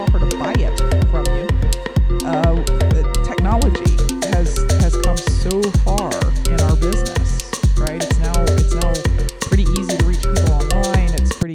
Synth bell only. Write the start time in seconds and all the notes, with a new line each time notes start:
0.21 F4
0.31 C4
0.78 G4
1.15 F4
1.25 C5
2.10 F4
2.20 C4
2.67 G4
3.04 F4
3.15 F4
3.75 F4
3.99 F4
4.09 C4
4.56 G4
4.93 F4
5.04 C5
5.88 F4
5.98 C4
6.45 G4
6.82 F4
6.93 C5
7.77 F4
7.87 C4
8.34 G4
8.71 F4
8.82 C5
9.66 F4
9.76 C4
10.23 G4
10.60 F4
10.70 C5